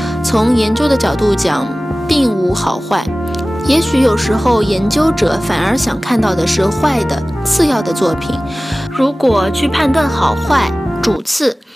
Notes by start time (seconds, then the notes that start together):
Already playing: D#2 D#3 G3 A#3 D4 F4
0.35 A4
0.54 D#2
0.74 A#4
1.12 A#1 G4
1.49 D#3 G#3 C4 C#4 F4
1.90 C#2
2.10 C#2
2.49 G#1
3.05 D#2 D#3 G3 A#3 D4 F4
3.45 A4
3.65 D#2
3.85 A#4
4.22 D2 D3 F3 A3 C4 F4 G4
4.62 A1 F4
5.21 A1
5.79 A1
6.17 D#2 D#3 G3 A#3 D4 F4
6.57 A4
6.77 D#2
6.96 A#4
7.35 A#1 G4
7.72 D#3 G#3 C4 C#4 F4
8.13 C#2
8.33 C#2
8.71 G#1
9.28 D#2 D#3 G3 A#3 D4 F4
9.69 A4
9.88 D#2
10.09 A#4
10.45 D2 D3 F3 A3 C4 F4 G4
10.85 A1 F4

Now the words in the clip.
从研究的角度讲，并无好坏。也许有时候研究者反而想看到的是坏的、次要的作品。如果去判断好坏，主次。